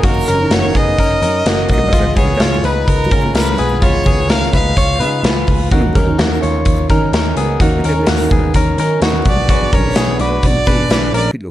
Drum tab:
HH |xxxxxxxx|xxxxxxxx|xxxxxxxo|xxxxxxxx|
SD |--o---o-|--o---o-|--o---o-|--o---o-|
BD |o--oo--o|oo--oo--|oo-oo--o|oo--oo--|

HH |xxxxxxxx|xxxxxxxx|
SD |--o---o-|--o---o-|
BD |o--oo--o|oo--oo--|